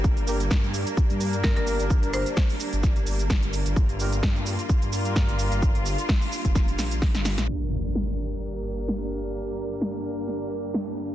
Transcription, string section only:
0.00 7.44 G3 medium
0.00 7.44 A#3 medium
0.04 3.75 D4 medium
3.77 7.47 F4 medium
7.48 11.14 G2 medium
7.48 11.14 G3 medium
7.48 11.14 A#3 medium
7.48 11.14 D4 medium

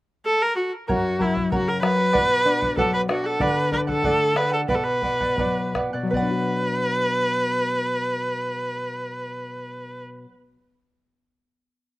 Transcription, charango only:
0.88 1.18 A#4 medium
0.88 1.19 C#5 medium
0.88 1.20 F#5 medium
1.19 1.36 A#4 soft
1.19 1.36 C#5 soft
1.19 1.34 F#5 soft
1.35 1.51 C#5 soft
1.35 1.51 F#5 soft
1.52 1.81 A#4 medium
1.52 1.82 C#5 medium
1.52 1.82 F#5 medium
1.82 1.98 A#4 medium
1.82 1.98 C#5 medium
1.82 1.96 F#5 medium
1.97 2.15 C#5 soft
1.97 2.12 F#5 soft
2.13 2.43 B4 medium
2.13 2.44 D5 medium
2.13 2.45 F#5 medium
2.45 2.61 B4 medium
2.45 2.61 D5 medium
2.45 2.60 F#5 medium
2.61 2.76 D5 soft
2.61 2.77 F#5 soft
2.77 3.07 B4 medium
2.77 3.08 D5 medium
2.77 3.09 F#5 medium
3.08 3.24 B4 medium
3.08 3.24 D5 medium
3.08 3.23 F#5 medium
3.24 3.39 D5 soft
3.24 3.39 F#5 medium
3.39 3.70 A4 medium
3.39 3.71 D5 medium
3.39 3.72 F#5 medium
3.71 3.87 A4 medium
3.71 3.88 D5 medium
3.71 3.86 F#5 medium
3.87 4.03 D5 soft
3.87 4.03 F#5 soft
4.04 4.34 A4 medium
4.04 4.35 D5 medium
4.04 4.36 F#5 medium
4.36 4.52 A4 medium
4.36 4.53 D5 medium
4.36 4.50 F#5 medium
4.51 4.68 D5 soft
4.51 4.68 F#5 soft
4.68 5.01 B4 medium
4.68 5.01 D5 medium
4.68 5.03 F#5 medium
5.02 5.20 B4 soft
5.02 5.20 D5 soft
5.02 5.19 F#5 soft
5.21 5.38 D5 soft
5.21 5.38 F#5 soft
5.38 5.74 B4 medium
5.38 5.74 D5 medium
5.38 5.75 F#5 medium
5.75 5.93 B4 medium
5.75 5.93 D5 medium
5.75 5.92 F#5 medium
5.93 6.10 D5 soft
5.93 6.12 F#5 medium
6.11 10.46 B4 medium
6.11 10.49 D5 medium
6.17 10.52 F#5 medium

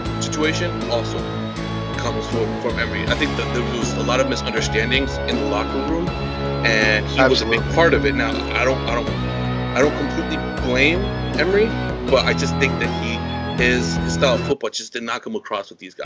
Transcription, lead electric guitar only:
0.00 0.81 E5 medium
0.81 1.57 D#5 loud
1.58 2.28 C#5 medium
2.70 3.08 B4 medium
3.08 3.82 C#5 loud
3.82 4.59 E5 loud
4.58 5.29 F#5 loud
5.33 5.85 E5 loud
6.08 6.85 E5 loud
6.83 7.58 G#5 loud
7.58 8.35 F#5 loud
8.33 8.71 E5 medium
8.71 9.09 C#5 medium
9.09 9.86 D#5 loud
9.83 10.58 F#5 loud
10.59 11.34 G#5 loud
11.34 11.86 F#5 loud
12.07 12.85 E5 loud
12.84 13.58 G#5 loud
13.58 14.36 F#5 medium
14.34 14.52 E5 medium

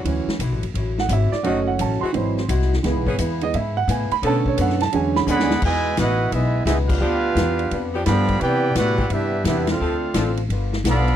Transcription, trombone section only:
5.27 5.60 D3 loud
5.27 5.60 G#3 medium
5.27 5.60 B3 loud
5.63 5.95 B2 medium
5.63 5.95 E3 medium
5.63 5.95 G#3 medium
5.97 6.30 B3 loud
5.97 6.30 E4 medium
5.97 6.30 F#4 medium
6.33 6.65 G#3 medium
6.33 6.66 B3 medium
6.33 6.66 E4 medium
6.66 6.77 G#3 medium
6.66 6.78 B3 medium
6.66 6.77 E4 medium
6.89 7.90 B3 medium
6.89 7.90 D4 medium
6.89 7.90 F4 medium
8.05 8.38 D3 loud
8.05 8.38 F3 loud
8.05 8.38 B3 medium
8.41 8.74 B3 medium
8.41 8.76 E4 medium
8.41 8.76 G4 medium
8.75 9.08 G3 medium
8.75 9.08 B3 medium
8.75 9.08 F#4 medium
9.10 9.45 G3 medium
9.10 9.45 B3 medium
9.10 9.45 E4 medium
9.46 9.67 G3 medium
9.46 9.67 B3 medium
9.46 9.67 E4 medium
9.70 10.40 A3 medium
9.70 10.40 C4 medium
9.70 10.40 F4 medium
10.87 11.15 D3 medium
10.87 11.15 F3 medium
10.87 11.15 B3 medium

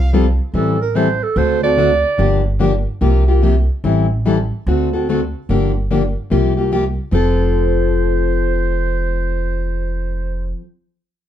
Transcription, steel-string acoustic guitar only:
0.13 0.25 F3 medium
0.13 0.25 G3 medium
0.13 0.25 C4 medium
0.13 0.25 F4 medium
0.13 0.26 A4 medium
0.54 0.76 E3 medium
0.54 0.76 G3 medium
0.54 0.77 C4 medium
0.54 0.77 E4 medium
0.54 0.77 A4 medium
0.95 1.07 E3 medium
0.95 1.07 G3 medium
0.95 1.07 C4 medium
0.95 1.08 E4 medium
0.95 1.08 A4 medium
1.36 1.58 D3 medium
1.36 1.59 A3 medium
1.36 1.59 C4 medium
1.36 1.59 F#4 medium
1.36 1.59 A4 medium
1.63 1.77 C4 soft
1.63 1.77 F#4 soft
1.63 1.78 A4 medium
1.78 1.89 D3 medium
1.78 1.89 A3 medium
1.78 1.90 C4 medium
1.78 1.90 F#4 medium
1.78 1.90 A4 medium
2.18 2.40 D3 medium
2.18 2.41 F3 medium
2.18 2.41 A#3 medium
2.18 2.41 D4 medium
2.18 2.41 G4 medium
2.59 2.71 D3 medium
2.59 2.72 F3 medium
2.59 2.72 A#3 medium
2.59 2.72 D4 medium
2.59 2.72 G4 medium
3.01 3.23 C3 medium
3.01 3.23 F3 medium
3.01 3.23 A#3 medium
3.01 3.24 F4 medium
3.01 3.24 G4 medium
3.28 3.42 A#3 soft
3.28 3.42 F4 soft
3.28 3.42 G4 medium
3.42 3.54 C3 medium
3.42 3.54 F3 medium
3.42 3.54 A#3 medium
3.42 3.55 F4 medium
3.42 3.55 G4 medium
3.84 4.06 E3 medium
3.84 4.06 G3 medium
3.84 4.06 C4 medium
3.84 4.06 E4 medium
3.84 4.06 A4 medium
4.25 4.37 E3 medium
4.25 4.37 G3 medium
4.25 4.37 C4 medium
4.25 4.37 E4 medium
4.25 4.38 A4 medium
4.67 4.89 D3 medium
4.67 4.89 A3 medium
4.67 4.89 C4 medium
4.67 4.89 F#4 medium
4.67 4.89 A4 medium
4.93 5.08 C4 soft
4.93 5.08 F#4 soft
4.93 5.07 A4 medium
5.09 5.20 D3 medium
5.09 5.20 A3 medium
5.09 5.20 C4 medium
5.09 5.20 F#4 medium
5.09 5.20 A4 medium
5.50 5.71 D3 medium
5.50 5.71 F3 medium
5.50 5.71 A#3 medium
5.50 5.71 D4 medium
5.50 5.71 G4 medium
5.91 6.02 D3 medium
5.91 6.02 F3 medium
5.91 6.02 A#3 medium
5.91 6.02 D4 medium
5.91 6.02 G4 medium
6.30 6.52 C3 medium
6.30 6.53 F3 medium
6.30 6.53 A#3 medium
6.30 6.53 F4 medium
6.30 6.53 G4 medium
6.57 6.71 A#3 soft
6.57 6.71 F4 soft
6.57 6.71 G4 medium
6.72 6.83 C3 medium
6.72 6.83 F3 medium
6.72 6.84 A#3 medium
6.72 6.84 F4 medium
6.72 6.84 G4 medium
7.11 10.61 F3 medium
7.11 10.63 C4 medium
7.11 10.64 F4 medium
7.11 10.65 A4 medium

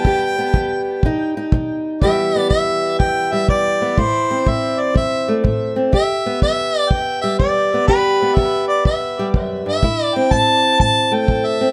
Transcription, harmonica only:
0.00 1.17 G5 loud
2.02 2.47 E5 medium
2.49 2.96 E5 medium
2.99 3.33 G5 loud
3.32 3.48 E5 medium
3.49 4.00 D5 medium
3.99 4.50 C5 medium
4.48 4.82 E5 medium
4.80 4.96 D5 medium
4.97 5.42 E5 medium
5.94 6.39 E5 medium
6.42 6.79 E5 medium
6.79 6.91 D5 medium
6.90 7.21 G5 loud
7.21 7.38 E5 medium
7.39 7.85 D5 medium
7.87 8.36 B4 medium
8.35 8.67 E5 medium
8.67 8.84 D5 medium
8.85 9.31 E5 medium
9.67 10.03 E5 medium
10.03 10.16 D5 medium
10.15 10.34 G5 medium
10.32 10.80 A5 medium
10.80 11.15 A5 loud
11.13 11.47 G5 medium
11.46 11.73 E5 medium

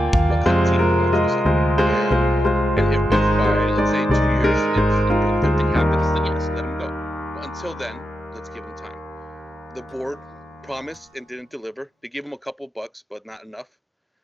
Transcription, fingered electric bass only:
0.13 0.44 D#2 medium
0.46 1.25 F2 medium
1.45 1.91 D2 medium
2.10 2.73 C2 medium
2.77 3.08 G1 medium
3.10 3.89 G#1 medium
4.09 4.56 C2 medium
4.76 5.38 G#1 medium
5.42 5.73 D2 medium
5.75 9.85 D#2 medium

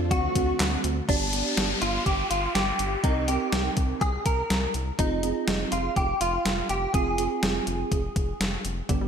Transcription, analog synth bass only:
0.00 0.13 F2 loud
0.11 0.28 D2 loud
0.36 0.53 D2 loud
0.60 0.77 D2 loud
0.84 1.01 D2 loud
1.09 1.43 G1 loud
1.57 1.74 G1 medium
1.82 1.99 G1 medium
2.06 2.23 G1 loud
2.31 2.48 G1 medium
2.55 2.72 G1 loud
2.79 2.96 G1 loud
3.04 3.38 C2 loud
3.52 3.70 C2 medium
3.77 3.94 C2 loud
4.01 4.18 C2 loud
4.26 4.43 C2 medium
4.50 4.67 C2 loud
4.74 4.92 C2 medium
4.99 5.33 F1 loud
5.48 5.65 F1 loud
5.72 5.89 F1 medium
5.96 6.13 F1 loud
6.21 6.38 F1 loud
6.45 6.62 F1 loud
6.70 6.87 F1 loud
6.94 7.28 F1 loud
7.43 7.60 F1 medium
7.67 7.84 F1 medium
7.92 8.09 F1 loud
8.16 8.33 F1 medium
8.40 8.57 F1 loud
8.65 8.82 F1 loud
8.89 9.07 G1 loud

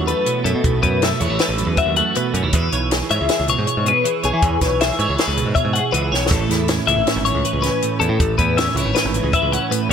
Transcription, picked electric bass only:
0.00 0.11 D#2 medium
0.45 0.52 F#2 medium
0.55 0.62 B2 medium
0.64 0.79 B1 medium
0.82 1.12 F#2 medium
1.21 1.28 E2 medium
1.30 1.38 A1 medium
1.49 1.64 A1 medium
1.67 1.75 E2 medium
1.86 2.01 D#2 medium
2.34 2.41 F#2 medium
2.43 2.51 D#2 medium
2.53 2.68 E2 medium
2.73 3.01 B1 medium
3.11 3.18 G#2 medium
3.21 3.28 C#2 medium
3.40 3.54 C#2 medium
3.58 3.65 G#2 medium
3.77 3.91 G#2 medium
4.24 4.31 B1 medium
4.33 4.40 E3 medium
4.42 4.57 E2 medium
4.61 4.90 B1 medium
4.99 5.06 G#2 medium
5.09 5.16 C#2 medium
5.28 5.42 C#2 medium
5.46 5.53 G#2 medium
5.65 5.79 G#2 medium
5.93 6.10 C#2 medium
6.12 6.29 B1 medium
6.31 6.45 A1 medium
6.50 6.79 E2 medium
6.87 6.95 C#2 medium
6.97 7.04 G#1 medium
7.16 7.31 G#1 medium
7.35 7.42 C#2 medium
7.53 7.68 C#2 medium
8.01 8.08 E2 medium
8.09 8.17 A2 medium
8.20 8.34 A1 medium
8.38 8.67 E2 medium
8.75 8.83 C#2 medium
8.85 8.93 G#1 medium
9.05 9.19 G#1 medium
9.23 9.31 C#2 medium
9.42 9.57 C#2 medium
9.89 9.93 E2 medium

